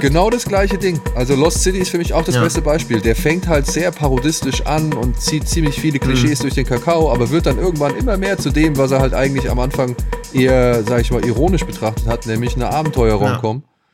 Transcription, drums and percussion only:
0.07 kick, closed hi-hat, cabasa
0.20 muted conga, cabasa
0.32 cross-stick, open hi-hat, cabasa
0.45 closed hi-hat, high conga, low conga, cabasa
0.56 kick, closed hi-hat, cabasa
0.70 cross-stick, closed hi-hat, muted conga, cabasa
0.80 open hi-hat, low conga, cabasa
0.94 closed hi-hat, high conga, cabasa
1.06 kick, cross-stick, closed hi-hat, muted conga, cabasa
1.20 closed hi-hat, cabasa
1.31 open hi-hat, high conga, cabasa
1.45 kick, cross-stick, closed hi-hat, muted conga, cabasa
1.56 kick, closed hi-hat, cabasa
1.70 cabasa
1.80 cross-stick, open hi-hat, muted conga, high conga, low conga, cabasa
1.95 closed hi-hat, cabasa
2.05 kick, closed hi-hat, cabasa
2.18 cross-stick, closed hi-hat, muted conga, cabasa
2.30 open hi-hat, cabasa
2.44 closed hi-hat, high conga, low conga, cabasa
2.55 kick, cross-stick, closed hi-hat, cabasa
2.69 closed hi-hat, muted conga, cabasa
2.79 open hi-hat, low conga, cabasa
2.94 cross-stick, closed hi-hat, high conga, cabasa
3.04 kick, closed hi-hat, muted conga, cabasa
3.18 closed hi-hat, high conga, cabasa
3.29 cross-stick, open hi-hat, high conga, cabasa
3.43 kick, closed hi-hat, muted conga, cabasa
3.54 kick, closed hi-hat, cabasa
3.68 cross-stick, closed hi-hat, high conga, cabasa
3.78 open hi-hat, muted conga, high conga, cabasa
3.93 closed hi-hat, cabasa
4.04 kick, closed hi-hat, cabasa
4.17 cross-stick, muted conga, cabasa
4.29 open hi-hat, cabasa
4.42 closed hi-hat, high conga, low conga, cabasa
4.53 kick, cross-stick, closed hi-hat, cabasa
4.66 closed hi-hat, muted conga, cabasa
4.78 open hi-hat, low conga, cabasa
4.91 cross-stick, closed hi-hat, high conga, cabasa
5.03 kick, closed hi-hat, muted conga, cabasa
5.17 closed hi-hat, cabasa
5.27 cross-stick, open hi-hat, high conga, cabasa
5.41 kick, closed hi-hat, muted conga, cabasa
5.52 kick, closed hi-hat, cabasa
5.66 cross-stick, cabasa
5.77 open hi-hat, muted conga, high conga, low conga, cabasa
5.91 closed hi-hat, cabasa
6.02 kick, cross-stick, closed hi-hat, cabasa
6.16 muted conga, cabasa
6.27 open hi-hat, cabasa
6.40 cross-stick, closed hi-hat, low conga, cabasa
6.51 kick, closed hi-hat, cabasa
6.65 closed hi-hat, muted conga, cabasa
6.76 cross-stick, open hi-hat, low conga, cabasa
6.90 closed hi-hat, high conga, cabasa
7.01 kick, closed hi-hat, muted conga, cabasa
7.14 cross-stick, closed hi-hat, high conga, cabasa
7.25 open hi-hat, high conga, cabasa
7.39 kick, closed hi-hat, muted conga, cabasa
7.51 kick, cross-stick, closed hi-hat, cabasa
7.64 high conga, cabasa
7.75 open hi-hat, muted conga, high conga, cabasa
7.89 cross-stick, closed hi-hat, cabasa
8.00 kick, closed hi-hat, cabasa
8.14 muted conga, cabasa
8.25 cross-stick, open hi-hat, cabasa
8.39 closed hi-hat, high conga, low conga, cabasa
8.50 kick, closed hi-hat, cabasa
8.64 cross-stick, closed hi-hat, muted conga, cabasa
8.75 open hi-hat, low conga, cabasa
8.88 closed hi-hat, high conga, cabasa
8.99 kick, cross-stick, closed hi-hat, muted conga, cabasa
9.13 closed hi-hat, cabasa
9.24 open hi-hat, high conga, cabasa
9.38 kick, cross-stick, closed hi-hat, muted conga, cabasa
9.49 kick, closed hi-hat, cabasa
9.64 cabasa
9.74 cross-stick, open hi-hat, muted conga, high conga, low conga, cabasa
9.88 closed hi-hat, cabasa
9.99 kick, closed hi-hat, cabasa
10.12 cross-stick, closed hi-hat, muted conga, cabasa
10.24 open hi-hat, cabasa
10.37 closed hi-hat, high conga, low conga, cabasa
10.48 kick, cross-stick, closed hi-hat, cabasa
10.62 closed hi-hat, muted conga, cabasa
10.73 open hi-hat, low conga, cabasa
10.87 cross-stick, closed hi-hat, high conga, cabasa
10.98 kick, closed hi-hat, muted conga, cabasa
11.11 closed hi-hat, high conga, cabasa
11.23 cross-stick, open hi-hat, high conga, cabasa
11.36 kick, closed hi-hat, muted conga, cabasa
11.47 kick, closed hi-hat, cabasa
11.61 cross-stick, high conga, cabasa
11.72 open hi-hat, muted conga, high conga, cabasa
11.86 closed hi-hat, cabasa
11.97 kick, closed hi-hat, cabasa
12.11 cross-stick, muted conga, cabasa
12.22 open hi-hat, cabasa
12.36 closed hi-hat, high conga, low conga, cabasa
12.46 kick, cross-stick, closed hi-hat, cabasa
12.61 closed hi-hat, muted conga, cabasa
12.71 open hi-hat, low conga, cabasa
12.85 cross-stick, closed hi-hat, high conga, cabasa
12.96 kick, closed hi-hat, muted conga, cabasa
13.10 closed hi-hat, cabasa

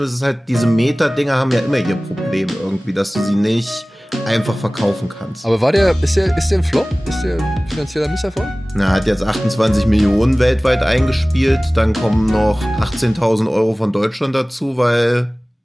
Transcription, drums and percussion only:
1.52 snare
2.49 snare
4.13 snare
4.78 snare
5.76 kick, closed hi-hat, crash
6.09 closed hi-hat
6.26 kick
6.41 closed hi-hat
6.74 snare, closed hi-hat
6.91 kick
7.06 closed hi-hat
7.39 closed hi-hat
7.56 kick
7.71 snare, closed hi-hat
8.04 closed hi-hat
8.37 kick, closed hi-hat
8.70 closed hi-hat
8.87 kick
9.02 closed hi-hat
9.34 snare, closed hi-hat
9.67 kick, closed hi-hat
10.00 kick, snare, closed hi-hat
10.33 closed hi-hat
10.65 closed hi-hat
10.98 kick, closed hi-hat
11.30 closed hi-hat
11.48 kick
11.63 closed hi-hat
11.95 snare, closed hi-hat
12.13 kick
12.28 closed hi-hat
12.61 closed hi-hat
12.78 kick
12.93 snare, closed hi-hat

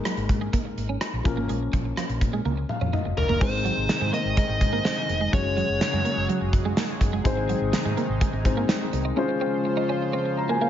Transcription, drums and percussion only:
0.05 cross-stick, closed hi-hat
0.17 closed hi-hat
0.29 kick, closed hi-hat
0.53 kick, closed hi-hat
0.78 closed hi-hat
1.01 cross-stick, closed hi-hat
1.25 kick, closed hi-hat
1.49 closed hi-hat
1.73 kick, closed hi-hat
1.97 cross-stick, closed hi-hat
2.09 closed hi-hat
2.21 kick, closed hi-hat
2.45 high tom
2.69 mid tom
2.81 mid tom
2.93 mid tom
3.17 floor tom
3.29 floor tom
3.41 kick, crash
3.65 closed hi-hat
3.89 snare, closed hi-hat
4.13 closed hi-hat
4.37 kick, closed hi-hat
4.61 kick, closed hi-hat
4.85 snare, closed hi-hat
5.09 closed hi-hat
5.33 kick, closed hi-hat
5.57 closed hi-hat
5.81 snare, closed hi-hat
6.05 closed hi-hat
6.29 closed hi-hat
6.53 kick, closed hi-hat
6.77 snare, closed hi-hat
7.01 kick, closed hi-hat
7.25 kick, closed hi-hat
7.49 closed hi-hat
7.73 snare, closed hi-hat
7.97 closed hi-hat
8.21 kick, closed hi-hat
8.45 kick, closed hi-hat
8.69 snare, closed hi-hat
8.93 closed hi-hat

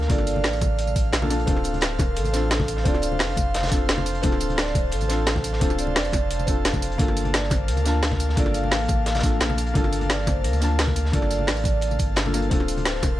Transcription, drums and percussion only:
0.01 snare
0.10 kick, closed hi-hat, high conga
0.18 snare
0.27 closed hi-hat, tambourine
0.36 high conga
0.44 snare, closed hi-hat, open hi-hat
0.53 tambourine
0.61 kick, closed hi-hat, tambourine, high conga
0.79 closed hi-hat
0.87 tambourine, high conga
0.96 kick, closed hi-hat, tambourine
1.13 snare, closed hi-hat
1.22 high conga
1.30 closed hi-hat, open hi-hat, tambourine
1.39 closed hi-hat
1.47 kick, closed hi-hat, high conga
1.56 snare
1.64 closed hi-hat, tambourine
1.74 closed hi-hat, high conga
1.81 snare, closed hi-hat
1.91 snare
1.99 kick, snare, closed hi-hat, tambourine, high conga
2.16 closed hi-hat
2.25 closed hi-hat, tambourine, high conga
2.33 snare, closed hi-hat, tambourine
2.51 snare, closed hi-hat
2.60 kick, snare, high conga
2.68 closed hi-hat, open hi-hat, tambourine
2.77 snare
2.85 kick, closed hi-hat, high conga
2.94 snare
3.02 closed hi-hat, tambourine
3.12 high conga
3.19 snare, closed hi-hat, open hi-hat
3.37 kick, closed hi-hat, tambourine, high conga
3.54 snare, closed hi-hat
3.63 snare, closed hi-hat, tambourine, high conga
3.67 snare, closed hi-hat
3.72 kick, closed hi-hat, tambourine
3.89 snare, closed hi-hat
3.98 high conga
4.06 closed hi-hat, open hi-hat, tambourine
4.15 closed hi-hat
4.23 kick, closed hi-hat, high conga
4.32 snare
4.40 closed hi-hat, tambourine
4.49 closed hi-hat, high conga
4.58 snare, closed hi-hat
4.66 snare
4.75 kick, closed hi-hat, tambourine, high conga
4.91 closed hi-hat
5.00 closed hi-hat, tambourine, high conga
5.09 snare, closed hi-hat, tambourine
5.26 snare, closed hi-hat
5.36 kick, snare, high conga
5.44 closed hi-hat, open hi-hat, tambourine
5.53 snare
5.61 kick, closed hi-hat, high conga
5.70 snare, tambourine
5.78 closed hi-hat, tambourine
5.87 high conga
5.96 snare, closed hi-hat, open hi-hat
6.05 tambourine
6.13 kick, snare, closed hi-hat, tambourine, high conga
6.31 closed hi-hat
6.39 tambourine, high conga
6.47 kick, closed hi-hat, tambourine
6.65 snare, closed hi-hat
6.74 kick, tambourine, high conga
6.82 closed hi-hat, open hi-hat, tambourine
6.92 closed hi-hat
6.98 kick, closed hi-hat, high conga
7.08 snare
7.16 closed hi-hat, tambourine
7.25 closed hi-hat, high conga
7.34 snare, closed hi-hat
7.43 snare
7.50 kick, snare, closed hi-hat, tambourine, high conga
7.68 closed hi-hat
7.77 closed hi-hat, tambourine, high conga
7.85 snare, closed hi-hat, tambourine
8.03 snare, closed hi-hat
8.12 kick, snare, high conga
8.20 closed hi-hat, open hi-hat, tambourine
8.29 snare
8.37 kick, closed hi-hat, high conga
8.46 snare
8.54 closed hi-hat, tambourine
8.63 high conga
8.71 snare, closed hi-hat, open hi-hat
8.88 kick, closed hi-hat, tambourine, high conga
9.06 snare, closed hi-hat
9.15 snare, closed hi-hat, tambourine, high conga
9.19 snare, closed hi-hat
9.23 kick, closed hi-hat, tambourine
9.41 snare, closed hi-hat
9.50 high conga
9.58 closed hi-hat, open hi-hat, tambourine
9.67 closed hi-hat
9.75 kick, closed hi-hat, high conga
9.84 snare
9.93 closed hi-hat, tambourine
10.01 closed hi-hat, high conga
10.10 snare, closed hi-hat
10.18 snare
10.27 kick, snare, closed hi-hat, tambourine, high conga
10.44 closed hi-hat
10.53 closed hi-hat, tambourine, high conga
10.61 snare, closed hi-hat, tambourine
10.79 snare, closed hi-hat
10.87 kick, snare, high conga
10.96 closed hi-hat, open hi-hat, tambourine
11.05 snare
11.13 kick, closed hi-hat, high conga
11.22 snare
11.31 closed hi-hat, tambourine
11.39 high conga
11.47 snare, closed hi-hat, open hi-hat
11.57 tambourine
11.64 kick, closed hi-hat, tambourine, high conga
11.81 closed hi-hat
11.91 tambourine, high conga
11.99 kick, closed hi-hat, tambourine
12.16 snare, closed hi-hat
12.26 high conga
12.34 closed hi-hat, open hi-hat, tambourine
12.42 closed hi-hat
12.51 kick, closed hi-hat, high conga
12.60 snare
12.68 closed hi-hat, tambourine
12.78 closed hi-hat, high conga
12.85 snare, closed hi-hat
12.95 snare
13.02 kick, snare, closed hi-hat, tambourine, high conga

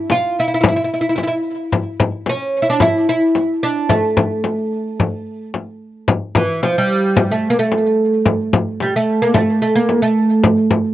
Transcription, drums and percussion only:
0.10 frame drum
0.64 frame drum
1.18 frame drum
1.72 frame drum
2.00 frame drum
2.26 frame drum
2.80 frame drum
3.35 frame drum
3.89 frame drum
4.17 frame drum
4.44 frame drum
5.00 frame drum
5.54 frame drum
6.08 frame drum
6.35 frame drum
6.63 frame drum
7.17 frame drum
7.72 frame drum
8.26 frame drum
8.53 frame drum
8.80 frame drum
9.34 frame drum
9.89 frame drum
10.44 frame drum
10.71 frame drum

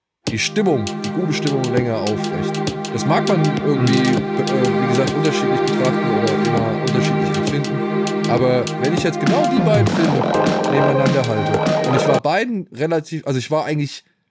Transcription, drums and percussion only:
0.27 kick, closed hi-hat
0.44 closed hi-hat
0.87 closed hi-hat
1.04 closed hi-hat
1.47 closed hi-hat
1.64 closed hi-hat
1.77 kick
2.07 closed hi-hat
2.24 closed hi-hat
2.54 closed hi-hat
2.67 kick, closed hi-hat
2.85 closed hi-hat
3.27 closed hi-hat
3.45 closed hi-hat
3.57 kick
3.87 closed hi-hat
3.93 closed hi-hat
3.97 closed hi-hat
4.05 closed hi-hat
4.08 closed hi-hat
4.13 closed hi-hat
4.17 kick
4.47 closed hi-hat
4.65 closed hi-hat
4.95 closed hi-hat
5.07 kick, closed hi-hat
5.25 closed hi-hat
5.68 closed hi-hat
5.85 closed hi-hat
6.27 closed hi-hat
6.45 closed hi-hat
6.57 kick
6.87 closed hi-hat
7.05 closed hi-hat
7.34 closed hi-hat
7.47 kick, closed hi-hat
7.64 closed hi-hat
8.07 closed hi-hat
8.24 closed hi-hat
8.37 kick
8.67 closed hi-hat
8.85 closed hi-hat
8.97 kick
9.27 snare, closed hi-hat
9.44 closed hi-hat
9.57 high tom
9.74 closed hi-hat, mid tom
9.87 kick, snare, closed hi-hat
9.93 snare
9.97 snare
10.04 snare, closed hi-hat
10.07 snare
10.12 snare
10.34 closed hi-hat
10.47 kick, snare, closed hi-hat
10.64 closed hi-hat
11.06 kick, snare, closed hi-hat
11.24 closed hi-hat
11.54 cross-stick, closed hi-hat
11.67 kick, snare, closed hi-hat
11.84 closed hi-hat
11.97 cross-stick
12.14 closed hi-hat

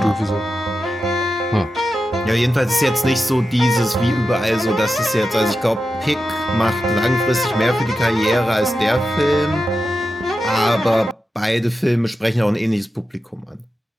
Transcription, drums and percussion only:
0.10 tabla ke
0.29 tabla na, tabla ge
0.48 tabla ge
0.66 tabla tin, tabla ge
0.85 tabla na
1.03 tabla na, tabla ge
1.21 tabla te
1.40 tabla na
1.58 tabla ke
1.77 tabla te
1.94 tabla na
2.12 tabla na, tabla ge
2.68 tabla te
2.86 tabla na
3.04 tabla na, tabla ge
3.58 tabla te
3.76 tabla na
3.94 tabla na, tabla ge
4.12 tabla te
4.31 tabla na
4.49 tabla ke
4.67 tabla na
4.85 tabla te
5.04 tabla te
5.21 tabla te
5.40 tabla na
5.58 tabla te
5.76 tabla na
5.95 tabla ke
6.12 tabla te
6.20 tabla te
6.30 tabla ke
6.39 tabla te
6.48 tabla na, tabla ge
6.66 tabla ge
6.84 tabla na, tabla ge
7.02 tabla te
7.20 tabla na
7.37 tabla ke
7.55 tabla na
7.72 tabla ke
7.81 tabla te
7.90 tabla te
8.08 tabla te
8.26 tabla na
8.44 tabla te
8.61 tabla na
8.79 tabla ke
8.96 tabla na, tabla ge
9.15 tabla ge
9.33 tabla na, tabla ge
9.50 tabla ge
9.67 tabla na, tabla ge
9.85 tabla te
10.03 tabla te
10.12 tabla te
10.21 tabla ke
10.29 tabla te
10.37 tabla na
10.55 tabla te
10.73 tabla te
10.91 tabla te
11.07 tabla na

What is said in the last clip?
Stufe so. Ha. Ja, jedenfalls ist jetzt nicht so dieses wie überall so, dass es jetzt, also ich glaube, Pick macht langfristig mehr für die Karriere als der Film, aber beide Filme sprechen auch ein ähnliches Publikum an.